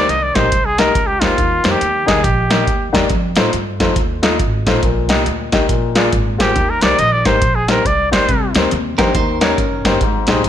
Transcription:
Already playing: D#3 D5
0.09 C2 D#5, closed hi-hat
0.23 D5
0.35 A#1 D#4 G4 A#4 C5 D#5, kick, snare, closed hi-hat
0.52 C2, kick, closed hi-hat
0.65 G#4
0.78 D#4 G4 A#4 D#5, snare, closed hi-hat
0.95 C#2, kick, closed hi-hat
1.07 G4
1.20 D2 D#4 F4 G4 A#4 C5, kick, snare, closed hi-hat
1.37 D#2 D#3, kick, closed hi-hat
1.64 F2 D#4 G4 A#4 C5, snare, closed hi-hat
1.71 G4
1.81 D#2, closed hi-hat
2.06 D2 D#4 G4 G#4 A#4 D#5, kick, snare, closed hi-hat
2.24 A#1 G4, kick, closed hi-hat
2.50 D#4 G4 A#4 D#5, snare, closed hi-hat
2.67 D#2, kick, closed hi-hat
2.93 E2 D#4 G4 A#4 D5, kick, snare, closed hi-hat
3.10 F2, kick, closed hi-hat
3.36 A2 D#4 F4 A4 C5, snare, closed hi-hat
3.53 G2, closed hi-hat
3.80 F2 D#4 F4 A4 C5, kick, snare, closed hi-hat
3.96 D#2, kick, closed hi-hat
4.23 D#4 F4 A4 D#5, snare, closed hi-hat
4.39 G#1, kick, closed hi-hat
4.66 A1 D#4 F4 A4 C5, kick, snare, closed hi-hat
4.83 A#1 A#2, kick, closed hi-hat
5.09 C2 D#4 G4 A#4 D#5, snare, closed hi-hat
5.26 D2, closed hi-hat
5.52 C2 D#4 G4 A#4 D#5, kick, snare, closed hi-hat
5.69 A#1 A#2, kick, closed hi-hat
5.95 F4 G#4 A#4 D5, snare, closed hi-hat
6.12 G#1, kick, closed hi-hat
6.38 F4 G4 G#4 A#4 C5, kick, snare, closed hi-hat
6.56 D#2 D#3, kick, closed hi-hat
6.70 A#4
6.81 C2 D#4 G4 A#4 C5 D5, snare, closed hi-hat
6.99 A#1 D#5, closed hi-hat
7.13 D5
7.25 G#1 D#4 G4 A#4 C5, kick, snare, closed hi-hat
7.41 A#1, kick, closed hi-hat
7.55 G#4
7.68 D#4 G4 A#4 C5, snare, closed hi-hat
7.85 C2 D5, kick, closed hi-hat
8.11 D#4 G4 A#4 C5 D5, kick, snare, closed hi-hat
8.28 C2 C3, kick, closed hi-hat
8.55 D2 D#4 G4 A#4 C5, snare, closed hi-hat
8.71 D#2, closed hi-hat
8.98 F2 D4 D#4 G4 A#4 C5, kick, snare, closed hi-hat
9.15 D#2 D#3 D#4 C5, kick, closed hi-hat
9.41 C#4 D#4 G4 A#4 C#5, snare, closed hi-hat
9.58 F#1, kick, closed hi-hat
9.85 G1 D#4 G4 A#4 C5, kick, snare, closed hi-hat
10.01 G#1 G#2, kick, closed hi-hat
10.27 A#1 D#4 G4 G#4 C5, snare, closed hi-hat
10.44 C2, closed hi-hat

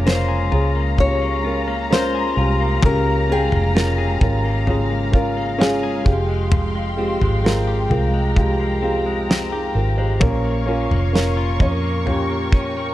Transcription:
Already playing: F1 C#3 F3 G#3 A#3 C#4 F4 A#4 C#5 F5 A#5
0.06 C#4 F4 A#4 C5, snare
0.28 G#4
0.52 C#2 C#4 F4 G#4, floor tom
0.75 A#3
0.98 C#4 F4 G4 C#5, kick, floor tom
1.22 A#3
1.44 C#4 F4 A#4
1.68 A#3
1.91 C#4 F4 A#4 C5, snare
2.15 G#4
2.36 C2 C#4 F4 G4
2.60 A#3
2.83 C#2 C#3 C#4 F4 G4 A#4, kick, floor tom
3.06 A#3
3.30 C#4 F4 G#4 G5
3.52 F1 A#3, floor tom
3.75 C#4 F4 A#4, snare
3.98 G#4
4.21 G#1 C#4 F4 A#4, kick, floor tom
4.44 A#3
4.67 C#3 C#4 F4 G#4, floor tom
4.91 A#3
5.12 C#4 F4 A#4, kick
5.37 A#3
5.59 C#4 F4 G#4, snare
5.83 G#4
6.04 F1 F2 G#3 F4 G4 G5 C6, kick
6.29 G#3
6.52 F2, floor tom
6.75 G#3
6.97 G#3 C4 F4 G4
7.21 G#1 G#3, floor tom
7.43 G#3 C4 F4 A#4, snare
7.67 G4
7.89 C2 G#3 C4 F4 A#4 A#5, floor tom
8.14 G#3
8.35 F2 G#3 F4 G4, kick, floor tom
8.60 G#3
8.82 G#3 C4 F4 G4
9.06 G#3
9.29 C4, snare
9.52 D#4 G4 G#4
9.75 G#1 C4 F4 A#4
9.97 G#3 G4 C5
10.20 A#1 A#2 C#4 F4 A#4 C#5 F5 C#6, kick, floor tom
10.44 A#3
10.66 C#4 F4 A#4
10.90 F1 A#3, floor tom
11.13 C#4 F4 A#4, snare
11.37 F4
11.59 F2 C#4 F4 C#5, kick, floor tom
11.84 A#3
12.06 A#2 C#4 F4 G4 G5, floor tom
12.29 A#3
12.52 C#4, kick
12.77 A#3

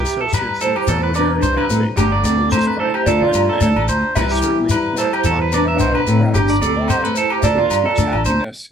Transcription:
Already playing: C3 G4 E5
0.05 shekere
0.21 A4
0.33 E3 G3 B4, low agogo, shekere
0.61 E4 A4 C5, shekere
0.76 G4, low agogo
0.87 E2 A4, muted nylon-string guitar stroke, shekere
1.03 B4
1.14 C4 D4 B4 D5, low agogo, shekere
1.42 C2 E3 G3 C5, shekere
1.57 B4, low agogo
1.70 A2 C4 A4, shekere
1.97 G1 G2 D3 A3 D4 G4, low agogo, shekere
2.12 D5
2.24 D2 C4 A4 D5, shekere
2.52 D3 A3 C5, low agogo, shekere
2.67 B4
2.79 E4 A4 C5
2.94 G4, low agogo
3.06 D2 D3 A3 D4 F4 A4 D5, shekere
3.22 D3 F4
3.33 G2, low agogo, shekere
3.49 A4
3.61 D2 A3 D4 A4, shekere
3.76 A1, low agogo
3.88 D2 C5, shekere
4.15 C2 C3 E3 G3 C4 E4 G4 B4 E5, low agogo, shekere
4.31 G4
4.42 shekere
4.69 E3 G3 B4, low agogo, shekere
4.97 E4 A4 C5, shekere
5.13 G4, low agogo
5.24 E2 G2 A4, shekere
5.42 B4
5.52 C4 D4 B4 D5, low agogo, shekere
5.68 E5
5.79 C2 B2 C5, shekere
5.95 B4, low agogo
6.07 A2 C4 A4, shekere
6.34 G1 G2 D4 G4, low agogo, shekere
6.50 D5
6.62 D2 C4 A4 D5, shekere
6.88 D3 G3 C5, low agogo, shekere
7.04 A3 B4
7.14 E4 A4 C5, shekere
7.30 G4, low agogo
7.43 D2 D3 F4 A4 D5, shekere
7.58 D3 F4
7.70 G2, low agogo, shekere
7.86 A4
7.98 D2 A3 D4 A4, shekere
8.13 A1, low agogo
8.25 D2 C5, shekere

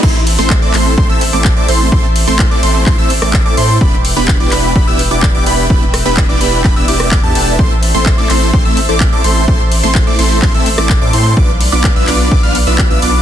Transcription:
0.03 A1 A3 C4 E4 A4 C5 E5 A5 C6 E6, kick, crash
0.27 open hi-hat
0.38 A1 A3 C4 E4 A4 C5 C6
0.50 kick, clap
0.62 A1 A3 C4 E4 A4 D5 D6
0.74 A1 A3 C4 E4 A4 C5 C6, clap, open hi-hat
0.97 A1 A3 A4 C6, kick
1.09 A1 A3 C4 E4 A4 E5 E6
1.21 open hi-hat
1.33 A1 A3 C4 E4 A4 D5 D6
1.45 kick, clap
1.57 A1 A3 C4 E4 A4 D5 D6
1.68 A1 A3 C4 E4 A4 C5 C6, open hi-hat
1.92 A1 A3 C4 E4 A4 C5 C6 D6, kick
2.16 open hi-hat
2.27 A1 A3 C4 E4 A4 C5 C6
2.39 kick, clap
2.51 A1 A3 C4 E4 A4 D5 D6
2.63 A1 A3 C4 E4 A4 C5 C6, open hi-hat
2.86 A1 C6, kick, clap
2.98 A1 A3 C4 E4 A4 E5 E6
3.10 open hi-hat
3.22 A1 A3 C4 E4 A4 D5 D6, cross-stick, open hi-hat
3.33 kick, clap
3.46 A1 A3 C4 E4 A4 D5 D6
3.57 A2 A3 C4 E4 A4 C5 C6, open hi-hat
3.81 E1 D4 B4 E5 G5 B5, kick
4.05 open hi-hat
4.16 E1 B3 D4 E4 G4 B4 B5
4.28 kick, clap
4.40 E1 B3 D4 E4 G4 D5 D6
4.52 E1 B3 D4 E4 G4 B4 B5, clap, open hi-hat
4.75 E1 B3 D4 E4 G4 B4 B5, kick
4.87 E1 B3 D4 E4 G4 E5 E6
4.99 open hi-hat
5.11 E1 B3 D4 E4 G4 D5 D6
5.23 kick, clap
5.35 E1 B3 D4 E4 G4 D5 D6
5.46 E1 B3 D4 E4 G4 B4 B5, open hi-hat
5.70 E1 B3 D4 E4 G4 B4 B5 E6, kick
5.94 cross-stick, open hi-hat
6.05 E1 B3 D4 E4 G4 B4 B5
6.17 kick, clap
6.29 E1 B3 D4 E4 G4 D5 D6
6.41 E1 B3 D4 E4 G4 B4 B5, open hi-hat
6.64 E1 B3 D4 E4 G4 B4 B5, kick, clap
6.76 E1 B3 D4 E4 G4 E5 E6
6.88 E1 B3 D4 E4 G4 D5 D6, open hi-hat
7.00 cross-stick, open hi-hat
7.11 E1 B3 D4 E4 G4 D5 D6, kick, clap
7.24 E2 B3 D4 E4 G4 A4 A5
7.35 E1 B3 D4 E4 G4 A4 A5, open hi-hat
7.59 A1 A3 C4 E4 A4 C5 A5 C6, kick
7.83 open hi-hat
7.94 A1 A3 C4 E4 A4 C5 C6
8.06 kick, clap
8.18 A1 A3 C4 E4 A4 D5 D6
8.30 A1 A3 C4 E4 A4 C5 C6, clap, open hi-hat
8.53 A1 A3 E4 A4 C5 C6, kick
8.65 A1 A3 C4 E4 A4 E5 E6
8.77 open hi-hat
8.89 A1 A3 C4 E4 A4 D5 D6
9.00 kick, clap
9.12 A1 A3 C4 E4 A4 D5 D6
9.24 A1 A3 C4 E4 A4 C5 C6, open hi-hat
9.48 A1 A3 C4 E4 A4 C5 C6 D6, kick
9.72 open hi-hat
9.83 A1 A3 C4 E4 A4 C5 C6
9.95 kick, clap
10.07 A1 A3 C4 E4 A4 D5 D6
10.19 A1 A3 C4 E4 A4 C5 C6, open hi-hat
10.42 A1 A3 C4 E4 A4 C5 C6, kick, clap
10.54 A1 A3 C4 E4 A4 E5 E6
10.66 open hi-hat
10.78 A1 A3 C4 E4 A4 D5 D6, cross-stick, open hi-hat
10.89 kick, clap
11.01 A2 A3 C4 E4 A4 D5 D6
11.13 A2 A3 C4 E4 A4 C5 C6, open hi-hat
11.37 B1 B3 D4 F4 B4 D5 F5 D6, kick
11.61 open hi-hat
11.72 B1 B3 D4 F4 B4 D5 D6
11.84 kick, clap
11.96 B1 B3 D4 F4 B4 E5 E6
12.08 B1 B3 D4 F4 B4 D5 D6, clap, open hi-hat
12.31 B1 B3 D4 F4 B4 D5 D6, kick
12.43 B1 B3 D4 F4 B4 F5 F6
12.55 open hi-hat
12.67 B1 B3 D4 F4 B4 E5 E6
12.78 kick, clap
12.91 B1 B3 D4 F4 B4 E5 E6
13.02 B1 B3 D4 F4 B4 D5 D6, open hi-hat

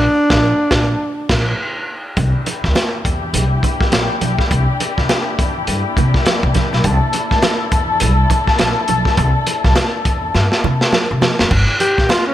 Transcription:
Already playing: D4
0.30 A#1, kick, snare
0.71 A#1, kick, snare
1.29 A#1, kick, snare, crash
2.16 C2 A#3 D4 E4 G4, kick, closed hi-hat, muted conga
2.46 closed hi-hat, muted conga
2.64 D2, kick, snare
2.75 snare, closed hi-hat, high conga
3.05 E2, kick, closed hi-hat
3.33 C2, closed hi-hat, low conga
3.63 kick, closed hi-hat, muted conga
3.81 kick, snare
3.92 A#1, snare, closed hi-hat, high conga
4.21 B1, closed hi-hat, high conga
4.39 kick, snare
4.51 C2, kick, closed hi-hat, muted conga
4.80 closed hi-hat, muted conga
4.98 C2, kick, snare
5.09 snare, closed hi-hat, high conga
5.39 E2, kick, closed hi-hat
5.67 G2, closed hi-hat
5.97 C3, kick, closed hi-hat, muted conga, low conga
6.14 kick, snare
6.26 snare, closed hi-hat, high conga
6.43 C3, kick
6.54 kick, snare, closed hi-hat, high conga
6.73 B1, snare
6.84 C2 A4, kick, closed hi-hat, muted conga
7.13 closed hi-hat, muted conga
7.31 D2, kick, snare
7.42 snare, closed hi-hat, high conga
7.72 E2, kick, closed hi-hat
8.00 C2, closed hi-hat, muted conga, low conga
8.30 kick, closed hi-hat, muted conga
8.47 kick, snare
8.58 A#1, snare, closed hi-hat, high conga
8.88 B1, closed hi-hat, high conga
9.05 kick, snare
9.17 C2, kick, closed hi-hat, muted conga
9.47 closed hi-hat, muted conga
9.64 C2, kick, snare
9.75 snare, closed hi-hat, high conga
10.05 E2, kick, closed hi-hat
10.34 G2, snare, muted conga
10.52 snare
10.64 C3, muted conga, low conga
10.81 snare
10.93 snare, high conga
11.11 C3
11.22 snare, high conga
11.39 F#1, snare, high conga
11.51 G1, kick, crash, muted conga
11.80 G4, closed hi-hat, muted conga
11.98 A#1, kick, snare
12.09 F4, snare, closed hi-hat, high conga
12.27 C#4

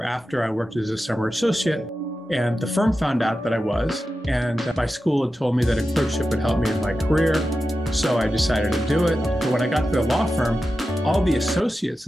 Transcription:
0.11 F#3 D4 C#5, closed hi-hat
0.28 C#4, closed hi-hat
0.45 C#5, closed hi-hat
0.62 closed hi-hat
0.80 closed hi-hat
0.97 closed hi-hat
1.14 closed hi-hat
1.32 closed hi-hat
1.49 A4, closed hi-hat
1.66 C#5, closed hi-hat
1.83 D4, closed hi-hat
2.00 C#4, closed hi-hat
2.18 closed hi-hat
2.35 C#4, closed hi-hat
2.52 C#5, closed hi-hat
2.69 closed hi-hat
2.87 D5, kick, closed hi-hat
3.04 closed hi-hat
3.21 snare, closed hi-hat
3.38 closed hi-hat
3.56 A4, closed hi-hat
3.73 C#5, kick, closed hi-hat
3.90 D4, snare, closed hi-hat
4.07 C#4, closed hi-hat
4.24 kick, closed hi-hat
4.42 C#4, closed hi-hat
4.59 C#5, snare, closed hi-hat
4.76 kick, closed hi-hat
5.60 D2 A3 D4 F#4 C#5 F#5, kick, closed hi-hat, crash, cabasa
5.65 C#5
5.80 C#4, closed hi-hat, cabasa
5.88 cabasa
5.97 C#5, snare, closed hi-hat, cabasa
6.05 snare
6.13 A3 D4 F#4 C#5, closed hi-hat
6.23 cabasa
6.31 closed hi-hat, cabasa
6.46 A3 D4 F#4, kick, closed hi-hat, cabasa
6.51 C#5
6.66 snare, closed hi-hat, cabasa
6.75 F#2, cabasa
6.83 A1, closed hi-hat
6.98 D2 A3 D4 F#4 A4, kick, closed hi-hat, cabasa
7.03 C#5
7.17 C#5, closed hi-hat, cabasa
7.26 cabasa
7.35 D4, snare, closed hi-hat, cabasa
7.49 A3 C#4 D4 F#4, closed hi-hat
7.55 C#5
7.61 cabasa
7.69 closed hi-hat, cabasa
7.87 C#4, kick, snare, closed hi-hat, cabasa
8.04 C#5, snare, closed hi-hat, cabasa
8.13 cabasa
8.21 A1, closed hi-hat
8.36 D2 A3 D4 F#4, kick, closed hi-hat, cabasa
8.41 C#5
8.56 closed hi-hat, cabasa
8.64 cabasa
8.73 snare, closed hi-hat, cabasa
8.82 snare
8.89 A3 D4 F#4 C#5, closed hi-hat
8.99 cabasa
9.07 A4, closed hi-hat, cabasa
9.22 F#2 A3 D4 F#4 C#5, kick, closed hi-hat, cabasa
9.27 C#5
9.42 D4, snare, closed hi-hat, cabasa
9.51 cabasa
9.59 C#4, closed hi-hat
9.74 D2 A3 D4 F#4, kick, closed hi-hat, cabasa
9.79 C#5
9.94 C#4, closed hi-hat, cabasa
10.02 cabasa
10.11 C#5, snare, closed hi-hat, cabasa
10.25 A3 D4 F#4, closed hi-hat
10.31 C#5
10.37 cabasa
10.45 D1, closed hi-hat, cabasa
10.62 kick, snare, closed hi-hat, cabasa
10.80 snare, closed hi-hat, cabasa
10.87 F#2 A3 D4 F#4 D5, cabasa
10.97 closed hi-hat
11.11 D2 A3 D4 F#4, kick, closed hi-hat, cabasa
11.17 C#5
11.31 C#4, closed hi-hat, cabasa
11.40 cabasa
11.49 C#5, snare, closed hi-hat, cabasa

